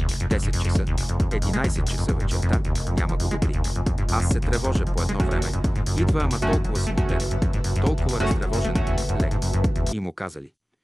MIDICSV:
0, 0, Header, 1, 6, 480
1, 0, Start_track
1, 0, Tempo, 444444
1, 1774, Time_signature, 4, 2, 24, 8
1, 10728, End_track
2, 0, Start_track
2, 0, Title_t, "Ambient pad"
2, 0, Program_c, 0, 92
2, 0, Note_on_c, 0, 65, 77
2, 0, Note_on_c, 0, 70, 86
2, 0, Note_on_c, 0, 75, 86
2, 0, Note_on_c, 0, 80, 82
2, 5614, Note_off_c, 0, 65, 0
2, 5614, Note_off_c, 0, 70, 0
2, 5614, Note_off_c, 0, 75, 0
2, 5614, Note_off_c, 0, 80, 0
2, 5614, Note_on_c, 0, 66, 73
2, 5784, Note_on_c, 0, 71, 74
2, 5801, Note_on_c, 0, 81, 72
2, 6009, Note_on_c, 0, 76, 95
2, 10252, Note_on_c, 0, 80, 76
2, 10395, Note_off_c, 0, 81, 0
2, 10728, Note_off_c, 0, 66, 0
2, 10728, Note_off_c, 0, 71, 0
2, 10728, Note_off_c, 0, 76, 0
2, 10728, Note_off_c, 0, 80, 0
2, 10728, End_track
3, 0, Start_track
3, 0, Title_t, "Analog polysynth"
3, 0, Program_c, 1, 90
3, 5614, Note_on_c, 1, 57, 81
3, 5614, Note_on_c, 1, 61, 69
3, 5614, Note_on_c, 1, 66, 89
3, 5834, Note_off_c, 1, 57, 0
3, 5834, Note_off_c, 1, 61, 0
3, 5834, Note_off_c, 1, 66, 0
3, 6936, Note_on_c, 1, 61, 91
3, 6937, Note_on_c, 1, 57, 101
3, 6937, Note_on_c, 1, 66, 109
3, 7072, Note_off_c, 1, 57, 0
3, 7072, Note_off_c, 1, 61, 0
3, 7072, Note_off_c, 1, 66, 0
3, 7534, Note_on_c, 1, 57, 80
3, 7534, Note_on_c, 1, 61, 77
3, 7534, Note_on_c, 1, 66, 91
3, 7754, Note_off_c, 1, 57, 0
3, 7754, Note_off_c, 1, 61, 0
3, 7754, Note_off_c, 1, 66, 0
3, 8856, Note_on_c, 1, 66, 115
3, 8857, Note_on_c, 1, 57, 101
3, 8857, Note_on_c, 1, 61, 92
3, 8992, Note_off_c, 1, 57, 0
3, 8992, Note_off_c, 1, 61, 0
3, 8992, Note_off_c, 1, 66, 0
3, 9453, Note_on_c, 1, 57, 80
3, 9453, Note_on_c, 1, 61, 75
3, 9453, Note_on_c, 1, 66, 89
3, 9674, Note_off_c, 1, 57, 0
3, 9674, Note_off_c, 1, 61, 0
3, 9674, Note_off_c, 1, 66, 0
3, 10728, End_track
4, 0, Start_track
4, 0, Title_t, "Acid bass"
4, 0, Program_c, 2, 38
4, 94, Note_on_c, 2, 29, 76
4, 162, Note_off_c, 2, 29, 0
4, 217, Note_on_c, 2, 41, 77
4, 281, Note_off_c, 2, 41, 0
4, 334, Note_on_c, 2, 41, 85
4, 435, Note_off_c, 2, 41, 0
4, 457, Note_on_c, 2, 43, 105
4, 521, Note_off_c, 2, 43, 0
4, 574, Note_on_c, 2, 41, 79
4, 675, Note_off_c, 2, 41, 0
4, 697, Note_on_c, 2, 41, 100
4, 814, Note_on_c, 2, 43, 98
4, 830, Note_off_c, 2, 41, 0
4, 881, Note_off_c, 2, 43, 0
4, 937, Note_on_c, 2, 39, 104
4, 1033, Note_off_c, 2, 39, 0
4, 1054, Note_on_c, 2, 29, 78
4, 1121, Note_off_c, 2, 29, 0
4, 1177, Note_on_c, 2, 41, 72
4, 1273, Note_off_c, 2, 41, 0
4, 1417, Note_on_c, 2, 53, 81
4, 1481, Note_off_c, 2, 53, 0
4, 1534, Note_on_c, 2, 41, 77
4, 1635, Note_off_c, 2, 41, 0
4, 1657, Note_on_c, 2, 56, 99
4, 1695, Note_off_c, 2, 56, 0
4, 1774, Note_on_c, 2, 41, 104
4, 1842, Note_off_c, 2, 41, 0
4, 1897, Note_on_c, 2, 39, 101
4, 1994, Note_off_c, 2, 39, 0
4, 2014, Note_on_c, 2, 29, 77
4, 2082, Note_off_c, 2, 29, 0
4, 2137, Note_on_c, 2, 41, 79
4, 2201, Note_off_c, 2, 41, 0
4, 2254, Note_on_c, 2, 41, 82
4, 2355, Note_off_c, 2, 41, 0
4, 2377, Note_on_c, 2, 43, 107
4, 2441, Note_off_c, 2, 43, 0
4, 2494, Note_on_c, 2, 41, 80
4, 2595, Note_off_c, 2, 41, 0
4, 2617, Note_on_c, 2, 41, 102
4, 2734, Note_on_c, 2, 43, 101
4, 2750, Note_off_c, 2, 41, 0
4, 2802, Note_off_c, 2, 43, 0
4, 2857, Note_on_c, 2, 39, 99
4, 2953, Note_off_c, 2, 39, 0
4, 2974, Note_on_c, 2, 29, 79
4, 3041, Note_off_c, 2, 29, 0
4, 3097, Note_on_c, 2, 41, 73
4, 3194, Note_off_c, 2, 41, 0
4, 3215, Note_on_c, 2, 41, 81
4, 3316, Note_off_c, 2, 41, 0
4, 3338, Note_on_c, 2, 53, 82
4, 3402, Note_off_c, 2, 53, 0
4, 3454, Note_on_c, 2, 41, 76
4, 3555, Note_off_c, 2, 41, 0
4, 3577, Note_on_c, 2, 56, 99
4, 3616, Note_off_c, 2, 56, 0
4, 3694, Note_on_c, 2, 41, 102
4, 3762, Note_off_c, 2, 41, 0
4, 3817, Note_on_c, 2, 39, 101
4, 3913, Note_off_c, 2, 39, 0
4, 3934, Note_on_c, 2, 29, 74
4, 4002, Note_off_c, 2, 29, 0
4, 4057, Note_on_c, 2, 41, 78
4, 4121, Note_off_c, 2, 41, 0
4, 4174, Note_on_c, 2, 41, 83
4, 4275, Note_off_c, 2, 41, 0
4, 4297, Note_on_c, 2, 43, 100
4, 4361, Note_off_c, 2, 43, 0
4, 4414, Note_on_c, 2, 41, 79
4, 4515, Note_off_c, 2, 41, 0
4, 4536, Note_on_c, 2, 41, 99
4, 4654, Note_on_c, 2, 43, 104
4, 4670, Note_off_c, 2, 41, 0
4, 4721, Note_off_c, 2, 43, 0
4, 4776, Note_on_c, 2, 39, 101
4, 4873, Note_off_c, 2, 39, 0
4, 4893, Note_on_c, 2, 29, 82
4, 4961, Note_off_c, 2, 29, 0
4, 5017, Note_on_c, 2, 41, 71
4, 5113, Note_off_c, 2, 41, 0
4, 5257, Note_on_c, 2, 53, 78
4, 5321, Note_off_c, 2, 53, 0
4, 5374, Note_on_c, 2, 41, 77
4, 5475, Note_off_c, 2, 41, 0
4, 5497, Note_on_c, 2, 56, 97
4, 5535, Note_off_c, 2, 56, 0
4, 5614, Note_on_c, 2, 42, 105
4, 5681, Note_off_c, 2, 42, 0
4, 5736, Note_on_c, 2, 40, 107
4, 5833, Note_off_c, 2, 40, 0
4, 5854, Note_on_c, 2, 30, 76
4, 5921, Note_off_c, 2, 30, 0
4, 5976, Note_on_c, 2, 42, 75
4, 6041, Note_off_c, 2, 42, 0
4, 6093, Note_on_c, 2, 42, 84
4, 6195, Note_off_c, 2, 42, 0
4, 6216, Note_on_c, 2, 44, 104
4, 6281, Note_off_c, 2, 44, 0
4, 6333, Note_on_c, 2, 42, 79
4, 6435, Note_off_c, 2, 42, 0
4, 6456, Note_on_c, 2, 42, 102
4, 6573, Note_on_c, 2, 44, 101
4, 6590, Note_off_c, 2, 42, 0
4, 6641, Note_off_c, 2, 44, 0
4, 6696, Note_on_c, 2, 40, 100
4, 6793, Note_off_c, 2, 40, 0
4, 6813, Note_on_c, 2, 30, 81
4, 6881, Note_off_c, 2, 30, 0
4, 6937, Note_on_c, 2, 42, 74
4, 7033, Note_off_c, 2, 42, 0
4, 7054, Note_on_c, 2, 42, 82
4, 7155, Note_off_c, 2, 42, 0
4, 7176, Note_on_c, 2, 54, 77
4, 7241, Note_off_c, 2, 54, 0
4, 7294, Note_on_c, 2, 42, 79
4, 7395, Note_off_c, 2, 42, 0
4, 7417, Note_on_c, 2, 57, 104
4, 7455, Note_off_c, 2, 57, 0
4, 7534, Note_on_c, 2, 42, 98
4, 7602, Note_off_c, 2, 42, 0
4, 7657, Note_on_c, 2, 40, 103
4, 7753, Note_off_c, 2, 40, 0
4, 7774, Note_on_c, 2, 30, 74
4, 7842, Note_off_c, 2, 30, 0
4, 7897, Note_on_c, 2, 42, 78
4, 7961, Note_off_c, 2, 42, 0
4, 8014, Note_on_c, 2, 42, 85
4, 8115, Note_off_c, 2, 42, 0
4, 8137, Note_on_c, 2, 44, 101
4, 8201, Note_off_c, 2, 44, 0
4, 8254, Note_on_c, 2, 42, 82
4, 8355, Note_off_c, 2, 42, 0
4, 8377, Note_on_c, 2, 42, 105
4, 8493, Note_on_c, 2, 44, 103
4, 8510, Note_off_c, 2, 42, 0
4, 8561, Note_off_c, 2, 44, 0
4, 8617, Note_on_c, 2, 40, 107
4, 8713, Note_off_c, 2, 40, 0
4, 8734, Note_on_c, 2, 30, 80
4, 8802, Note_off_c, 2, 30, 0
4, 8857, Note_on_c, 2, 42, 77
4, 8953, Note_off_c, 2, 42, 0
4, 9097, Note_on_c, 2, 54, 80
4, 9161, Note_off_c, 2, 54, 0
4, 9214, Note_on_c, 2, 42, 80
4, 9315, Note_off_c, 2, 42, 0
4, 9337, Note_on_c, 2, 57, 101
4, 9375, Note_off_c, 2, 57, 0
4, 9454, Note_on_c, 2, 42, 103
4, 9522, Note_off_c, 2, 42, 0
4, 9577, Note_on_c, 2, 40, 105
4, 9673, Note_off_c, 2, 40, 0
4, 9694, Note_on_c, 2, 30, 76
4, 9762, Note_off_c, 2, 30, 0
4, 9817, Note_on_c, 2, 42, 78
4, 9881, Note_off_c, 2, 42, 0
4, 9934, Note_on_c, 2, 42, 83
4, 10035, Note_off_c, 2, 42, 0
4, 10057, Note_on_c, 2, 44, 106
4, 10121, Note_off_c, 2, 44, 0
4, 10174, Note_on_c, 2, 42, 83
4, 10275, Note_off_c, 2, 42, 0
4, 10297, Note_on_c, 2, 42, 101
4, 10414, Note_on_c, 2, 44, 107
4, 10431, Note_off_c, 2, 42, 0
4, 10482, Note_off_c, 2, 44, 0
4, 10537, Note_on_c, 2, 40, 101
4, 10634, Note_off_c, 2, 40, 0
4, 10654, Note_on_c, 2, 30, 83
4, 10722, Note_off_c, 2, 30, 0
4, 10728, End_track
5, 0, Start_track
5, 0, Title_t, "Sub bass"
5, 0, Program_c, 3, 38
5, 94, Note_on_c, 3, 29, 104
5, 211, Note_off_c, 3, 29, 0
5, 217, Note_on_c, 3, 29, 78
5, 332, Note_off_c, 3, 29, 0
5, 458, Note_on_c, 3, 29, 83
5, 568, Note_off_c, 3, 29, 0
5, 575, Note_on_c, 3, 29, 95
5, 691, Note_off_c, 3, 29, 0
5, 697, Note_on_c, 3, 29, 85
5, 812, Note_off_c, 3, 29, 0
5, 938, Note_on_c, 3, 29, 73
5, 1048, Note_off_c, 3, 29, 0
5, 1054, Note_on_c, 3, 29, 99
5, 1171, Note_off_c, 3, 29, 0
5, 1177, Note_on_c, 3, 29, 86
5, 1292, Note_off_c, 3, 29, 0
5, 1417, Note_on_c, 3, 29, 78
5, 1528, Note_off_c, 3, 29, 0
5, 1534, Note_on_c, 3, 29, 97
5, 1651, Note_off_c, 3, 29, 0
5, 1657, Note_on_c, 3, 29, 80
5, 1772, Note_off_c, 3, 29, 0
5, 1897, Note_on_c, 3, 29, 81
5, 2008, Note_off_c, 3, 29, 0
5, 2014, Note_on_c, 3, 29, 107
5, 2131, Note_off_c, 3, 29, 0
5, 2137, Note_on_c, 3, 29, 86
5, 2252, Note_off_c, 3, 29, 0
5, 2377, Note_on_c, 3, 29, 78
5, 2487, Note_off_c, 3, 29, 0
5, 2494, Note_on_c, 3, 29, 98
5, 2610, Note_off_c, 3, 29, 0
5, 2617, Note_on_c, 3, 29, 84
5, 2732, Note_off_c, 3, 29, 0
5, 2857, Note_on_c, 3, 29, 78
5, 2968, Note_off_c, 3, 29, 0
5, 2974, Note_on_c, 3, 29, 94
5, 3091, Note_off_c, 3, 29, 0
5, 3097, Note_on_c, 3, 29, 87
5, 3212, Note_off_c, 3, 29, 0
5, 3337, Note_on_c, 3, 29, 80
5, 3447, Note_off_c, 3, 29, 0
5, 3454, Note_on_c, 3, 29, 94
5, 3570, Note_off_c, 3, 29, 0
5, 3577, Note_on_c, 3, 29, 80
5, 3692, Note_off_c, 3, 29, 0
5, 3817, Note_on_c, 3, 29, 82
5, 3927, Note_off_c, 3, 29, 0
5, 3934, Note_on_c, 3, 29, 102
5, 4050, Note_off_c, 3, 29, 0
5, 4056, Note_on_c, 3, 29, 85
5, 4171, Note_off_c, 3, 29, 0
5, 4296, Note_on_c, 3, 29, 79
5, 4407, Note_off_c, 3, 29, 0
5, 4414, Note_on_c, 3, 29, 95
5, 4530, Note_off_c, 3, 29, 0
5, 4536, Note_on_c, 3, 29, 83
5, 4651, Note_off_c, 3, 29, 0
5, 4776, Note_on_c, 3, 29, 78
5, 4887, Note_off_c, 3, 29, 0
5, 4894, Note_on_c, 3, 29, 98
5, 5010, Note_off_c, 3, 29, 0
5, 5017, Note_on_c, 3, 29, 86
5, 5132, Note_off_c, 3, 29, 0
5, 5256, Note_on_c, 3, 29, 79
5, 5367, Note_off_c, 3, 29, 0
5, 5373, Note_on_c, 3, 29, 97
5, 5490, Note_off_c, 3, 29, 0
5, 5496, Note_on_c, 3, 29, 83
5, 5611, Note_off_c, 3, 29, 0
5, 5737, Note_on_c, 3, 30, 79
5, 5847, Note_off_c, 3, 30, 0
5, 5853, Note_on_c, 3, 30, 105
5, 5970, Note_off_c, 3, 30, 0
5, 5976, Note_on_c, 3, 30, 79
5, 6091, Note_off_c, 3, 30, 0
5, 6216, Note_on_c, 3, 30, 76
5, 6327, Note_off_c, 3, 30, 0
5, 6333, Note_on_c, 3, 30, 101
5, 6450, Note_off_c, 3, 30, 0
5, 6456, Note_on_c, 3, 30, 84
5, 6571, Note_off_c, 3, 30, 0
5, 6696, Note_on_c, 3, 30, 75
5, 6807, Note_off_c, 3, 30, 0
5, 6814, Note_on_c, 3, 30, 98
5, 6930, Note_off_c, 3, 30, 0
5, 6936, Note_on_c, 3, 30, 81
5, 7051, Note_off_c, 3, 30, 0
5, 7177, Note_on_c, 3, 30, 80
5, 7288, Note_off_c, 3, 30, 0
5, 7294, Note_on_c, 3, 30, 91
5, 7410, Note_off_c, 3, 30, 0
5, 7417, Note_on_c, 3, 30, 81
5, 7531, Note_off_c, 3, 30, 0
5, 7657, Note_on_c, 3, 30, 75
5, 7767, Note_off_c, 3, 30, 0
5, 7774, Note_on_c, 3, 30, 105
5, 7890, Note_off_c, 3, 30, 0
5, 7896, Note_on_c, 3, 30, 83
5, 8011, Note_off_c, 3, 30, 0
5, 8136, Note_on_c, 3, 30, 82
5, 8247, Note_off_c, 3, 30, 0
5, 8253, Note_on_c, 3, 30, 94
5, 8370, Note_off_c, 3, 30, 0
5, 8376, Note_on_c, 3, 30, 84
5, 8491, Note_off_c, 3, 30, 0
5, 8616, Note_on_c, 3, 30, 76
5, 8727, Note_off_c, 3, 30, 0
5, 8733, Note_on_c, 3, 30, 97
5, 8850, Note_off_c, 3, 30, 0
5, 8856, Note_on_c, 3, 30, 86
5, 8971, Note_off_c, 3, 30, 0
5, 9097, Note_on_c, 3, 30, 78
5, 9207, Note_off_c, 3, 30, 0
5, 9214, Note_on_c, 3, 30, 95
5, 9330, Note_off_c, 3, 30, 0
5, 9337, Note_on_c, 3, 30, 82
5, 9452, Note_off_c, 3, 30, 0
5, 9576, Note_on_c, 3, 30, 79
5, 9687, Note_off_c, 3, 30, 0
5, 9694, Note_on_c, 3, 30, 107
5, 9811, Note_off_c, 3, 30, 0
5, 9817, Note_on_c, 3, 30, 81
5, 9932, Note_off_c, 3, 30, 0
5, 10057, Note_on_c, 3, 30, 78
5, 10167, Note_off_c, 3, 30, 0
5, 10174, Note_on_c, 3, 30, 97
5, 10291, Note_off_c, 3, 30, 0
5, 10297, Note_on_c, 3, 30, 82
5, 10412, Note_off_c, 3, 30, 0
5, 10537, Note_on_c, 3, 30, 76
5, 10648, Note_off_c, 3, 30, 0
5, 10654, Note_on_c, 3, 30, 97
5, 10728, Note_off_c, 3, 30, 0
5, 10728, End_track
6, 0, Start_track
6, 0, Title_t, "Drums"
6, 94, Note_on_c, 9, 46, 112
6, 202, Note_off_c, 9, 46, 0
6, 217, Note_on_c, 9, 42, 54
6, 325, Note_off_c, 9, 42, 0
6, 334, Note_on_c, 9, 36, 117
6, 334, Note_on_c, 9, 42, 93
6, 442, Note_off_c, 9, 36, 0
6, 442, Note_off_c, 9, 42, 0
6, 457, Note_on_c, 9, 42, 53
6, 565, Note_off_c, 9, 42, 0
6, 574, Note_on_c, 9, 46, 112
6, 682, Note_off_c, 9, 46, 0
6, 697, Note_on_c, 9, 42, 55
6, 805, Note_off_c, 9, 42, 0
6, 814, Note_on_c, 9, 36, 125
6, 815, Note_on_c, 9, 42, 95
6, 922, Note_off_c, 9, 36, 0
6, 923, Note_off_c, 9, 42, 0
6, 937, Note_on_c, 9, 42, 53
6, 1045, Note_off_c, 9, 42, 0
6, 1054, Note_on_c, 9, 46, 113
6, 1162, Note_off_c, 9, 46, 0
6, 1177, Note_on_c, 9, 42, 55
6, 1285, Note_off_c, 9, 42, 0
6, 1294, Note_on_c, 9, 36, 118
6, 1294, Note_on_c, 9, 42, 96
6, 1402, Note_off_c, 9, 36, 0
6, 1402, Note_off_c, 9, 42, 0
6, 1417, Note_on_c, 9, 42, 57
6, 1525, Note_off_c, 9, 42, 0
6, 1534, Note_on_c, 9, 46, 104
6, 1642, Note_off_c, 9, 46, 0
6, 1657, Note_on_c, 9, 42, 58
6, 1765, Note_off_c, 9, 42, 0
6, 1774, Note_on_c, 9, 36, 123
6, 1774, Note_on_c, 9, 42, 94
6, 1882, Note_off_c, 9, 36, 0
6, 1882, Note_off_c, 9, 42, 0
6, 1897, Note_on_c, 9, 42, 54
6, 2005, Note_off_c, 9, 42, 0
6, 2015, Note_on_c, 9, 46, 115
6, 2123, Note_off_c, 9, 46, 0
6, 2137, Note_on_c, 9, 42, 53
6, 2245, Note_off_c, 9, 42, 0
6, 2254, Note_on_c, 9, 36, 118
6, 2254, Note_on_c, 9, 42, 87
6, 2362, Note_off_c, 9, 36, 0
6, 2362, Note_off_c, 9, 42, 0
6, 2377, Note_on_c, 9, 42, 56
6, 2485, Note_off_c, 9, 42, 0
6, 2494, Note_on_c, 9, 46, 112
6, 2602, Note_off_c, 9, 46, 0
6, 2617, Note_on_c, 9, 42, 54
6, 2725, Note_off_c, 9, 42, 0
6, 2734, Note_on_c, 9, 36, 124
6, 2734, Note_on_c, 9, 42, 94
6, 2842, Note_off_c, 9, 36, 0
6, 2842, Note_off_c, 9, 42, 0
6, 2857, Note_on_c, 9, 42, 52
6, 2965, Note_off_c, 9, 42, 0
6, 2974, Note_on_c, 9, 46, 109
6, 3082, Note_off_c, 9, 46, 0
6, 3097, Note_on_c, 9, 42, 54
6, 3205, Note_off_c, 9, 42, 0
6, 3214, Note_on_c, 9, 36, 127
6, 3214, Note_on_c, 9, 42, 96
6, 3322, Note_off_c, 9, 36, 0
6, 3322, Note_off_c, 9, 42, 0
6, 3337, Note_on_c, 9, 42, 54
6, 3445, Note_off_c, 9, 42, 0
6, 3454, Note_on_c, 9, 46, 103
6, 3562, Note_off_c, 9, 46, 0
6, 3577, Note_on_c, 9, 42, 56
6, 3685, Note_off_c, 9, 42, 0
6, 3694, Note_on_c, 9, 36, 121
6, 3694, Note_on_c, 9, 42, 96
6, 3802, Note_off_c, 9, 36, 0
6, 3802, Note_off_c, 9, 42, 0
6, 3817, Note_on_c, 9, 42, 52
6, 3925, Note_off_c, 9, 42, 0
6, 3934, Note_on_c, 9, 46, 110
6, 4042, Note_off_c, 9, 46, 0
6, 4057, Note_on_c, 9, 42, 48
6, 4165, Note_off_c, 9, 42, 0
6, 4174, Note_on_c, 9, 36, 124
6, 4174, Note_on_c, 9, 42, 86
6, 4282, Note_off_c, 9, 36, 0
6, 4282, Note_off_c, 9, 42, 0
6, 4297, Note_on_c, 9, 42, 50
6, 4405, Note_off_c, 9, 42, 0
6, 4414, Note_on_c, 9, 46, 109
6, 4522, Note_off_c, 9, 46, 0
6, 4537, Note_on_c, 9, 42, 52
6, 4645, Note_off_c, 9, 42, 0
6, 4654, Note_on_c, 9, 36, 122
6, 4654, Note_on_c, 9, 42, 93
6, 4762, Note_off_c, 9, 36, 0
6, 4762, Note_off_c, 9, 42, 0
6, 4777, Note_on_c, 9, 42, 50
6, 4885, Note_off_c, 9, 42, 0
6, 4894, Note_on_c, 9, 46, 106
6, 5002, Note_off_c, 9, 46, 0
6, 5017, Note_on_c, 9, 42, 52
6, 5125, Note_off_c, 9, 42, 0
6, 5134, Note_on_c, 9, 36, 117
6, 5134, Note_on_c, 9, 42, 89
6, 5242, Note_off_c, 9, 36, 0
6, 5242, Note_off_c, 9, 42, 0
6, 5257, Note_on_c, 9, 42, 54
6, 5365, Note_off_c, 9, 42, 0
6, 5374, Note_on_c, 9, 46, 105
6, 5482, Note_off_c, 9, 46, 0
6, 5497, Note_on_c, 9, 42, 51
6, 5605, Note_off_c, 9, 42, 0
6, 5614, Note_on_c, 9, 36, 123
6, 5614, Note_on_c, 9, 42, 87
6, 5722, Note_off_c, 9, 36, 0
6, 5722, Note_off_c, 9, 42, 0
6, 5737, Note_on_c, 9, 42, 50
6, 5845, Note_off_c, 9, 42, 0
6, 5853, Note_on_c, 9, 46, 108
6, 5961, Note_off_c, 9, 46, 0
6, 5977, Note_on_c, 9, 42, 50
6, 6085, Note_off_c, 9, 42, 0
6, 6094, Note_on_c, 9, 36, 119
6, 6094, Note_on_c, 9, 42, 82
6, 6202, Note_off_c, 9, 36, 0
6, 6202, Note_off_c, 9, 42, 0
6, 6217, Note_on_c, 9, 42, 48
6, 6325, Note_off_c, 9, 42, 0
6, 6334, Note_on_c, 9, 46, 108
6, 6442, Note_off_c, 9, 46, 0
6, 6457, Note_on_c, 9, 42, 51
6, 6565, Note_off_c, 9, 42, 0
6, 6574, Note_on_c, 9, 36, 121
6, 6574, Note_on_c, 9, 42, 89
6, 6682, Note_off_c, 9, 36, 0
6, 6682, Note_off_c, 9, 42, 0
6, 6696, Note_on_c, 9, 42, 46
6, 6804, Note_off_c, 9, 42, 0
6, 6814, Note_on_c, 9, 46, 105
6, 6922, Note_off_c, 9, 46, 0
6, 6936, Note_on_c, 9, 42, 54
6, 7044, Note_off_c, 9, 42, 0
6, 7054, Note_on_c, 9, 36, 116
6, 7054, Note_on_c, 9, 42, 85
6, 7162, Note_off_c, 9, 36, 0
6, 7162, Note_off_c, 9, 42, 0
6, 7177, Note_on_c, 9, 42, 52
6, 7285, Note_off_c, 9, 42, 0
6, 7294, Note_on_c, 9, 46, 103
6, 7402, Note_off_c, 9, 46, 0
6, 7416, Note_on_c, 9, 42, 51
6, 7524, Note_off_c, 9, 42, 0
6, 7534, Note_on_c, 9, 36, 107
6, 7534, Note_on_c, 9, 42, 88
6, 7642, Note_off_c, 9, 36, 0
6, 7642, Note_off_c, 9, 42, 0
6, 7656, Note_on_c, 9, 42, 52
6, 7764, Note_off_c, 9, 42, 0
6, 7774, Note_on_c, 9, 46, 104
6, 7882, Note_off_c, 9, 46, 0
6, 7897, Note_on_c, 9, 42, 50
6, 8005, Note_off_c, 9, 42, 0
6, 8014, Note_on_c, 9, 36, 116
6, 8014, Note_on_c, 9, 42, 87
6, 8122, Note_off_c, 9, 36, 0
6, 8122, Note_off_c, 9, 42, 0
6, 8137, Note_on_c, 9, 42, 50
6, 8245, Note_off_c, 9, 42, 0
6, 8254, Note_on_c, 9, 46, 105
6, 8362, Note_off_c, 9, 46, 0
6, 8377, Note_on_c, 9, 42, 52
6, 8485, Note_off_c, 9, 42, 0
6, 8494, Note_on_c, 9, 36, 115
6, 8494, Note_on_c, 9, 42, 85
6, 8602, Note_off_c, 9, 36, 0
6, 8602, Note_off_c, 9, 42, 0
6, 8617, Note_on_c, 9, 42, 49
6, 8725, Note_off_c, 9, 42, 0
6, 8734, Note_on_c, 9, 46, 100
6, 8842, Note_off_c, 9, 46, 0
6, 8857, Note_on_c, 9, 42, 51
6, 8965, Note_off_c, 9, 42, 0
6, 8974, Note_on_c, 9, 36, 116
6, 8974, Note_on_c, 9, 42, 89
6, 9082, Note_off_c, 9, 36, 0
6, 9082, Note_off_c, 9, 42, 0
6, 9097, Note_on_c, 9, 42, 52
6, 9205, Note_off_c, 9, 42, 0
6, 9214, Note_on_c, 9, 46, 98
6, 9322, Note_off_c, 9, 46, 0
6, 9337, Note_on_c, 9, 42, 49
6, 9445, Note_off_c, 9, 42, 0
6, 9454, Note_on_c, 9, 36, 116
6, 9454, Note_on_c, 9, 42, 89
6, 9562, Note_off_c, 9, 36, 0
6, 9562, Note_off_c, 9, 42, 0
6, 9577, Note_on_c, 9, 42, 54
6, 9685, Note_off_c, 9, 42, 0
6, 9694, Note_on_c, 9, 46, 104
6, 9802, Note_off_c, 9, 46, 0
6, 9817, Note_on_c, 9, 42, 51
6, 9925, Note_off_c, 9, 42, 0
6, 9934, Note_on_c, 9, 36, 109
6, 9934, Note_on_c, 9, 42, 92
6, 10042, Note_off_c, 9, 36, 0
6, 10042, Note_off_c, 9, 42, 0
6, 10057, Note_on_c, 9, 42, 52
6, 10165, Note_off_c, 9, 42, 0
6, 10174, Note_on_c, 9, 46, 101
6, 10282, Note_off_c, 9, 46, 0
6, 10297, Note_on_c, 9, 42, 52
6, 10405, Note_off_c, 9, 42, 0
6, 10414, Note_on_c, 9, 36, 119
6, 10414, Note_on_c, 9, 42, 89
6, 10522, Note_off_c, 9, 36, 0
6, 10522, Note_off_c, 9, 42, 0
6, 10537, Note_on_c, 9, 42, 48
6, 10645, Note_off_c, 9, 42, 0
6, 10654, Note_on_c, 9, 46, 102
6, 10728, Note_off_c, 9, 46, 0
6, 10728, End_track
0, 0, End_of_file